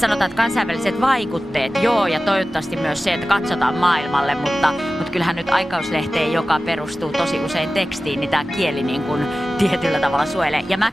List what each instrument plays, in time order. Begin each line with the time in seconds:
Already playing: vibraphone F#3 A#3 C#4 D#4 F4
0.08 tenor saxophone C#4
0.39 vibraphone G#3 A#3 D#4
0.43 vibraphone G#4
0.74 tenor saxophone A#3
1.73 vibraphone F#3 A#3 C#4 D#4, tenor saxophone C#4
1.77 vibraphone F4
2.09 tenor saxophone D#4
2.76 tenor saxophone C#4
3.09 vibraphone F3 G#3 B3 F4 G#4
3.44 tenor saxophone B3
4.43 vibraphone F#3 A#3 C#4 D#4, tenor saxophone C#4
4.47 vibraphone F4
4.78 tenor saxophone D#4
5.47 tenor saxophone C#4
5.78 vibraphone G#3 A#3 D#4
5.82 vibraphone G#4
6.13 tenor saxophone A#3
7.12 vibraphone F#3 A#3 C#4 D#4, tenor saxophone C#4
7.16 vibraphone F4
7.49 tenor saxophone D#4
8.16 tenor saxophone C#4
8.49 vibraphone F3 G#3 B3 F4
8.53 vibraphone G#4
8.84 tenor saxophone B3
9.82 vibraphone F#3 A#3 C#4 D#4, tenor saxophone C#4
9.86 vibraphone F4
10.18 tenor saxophone D#4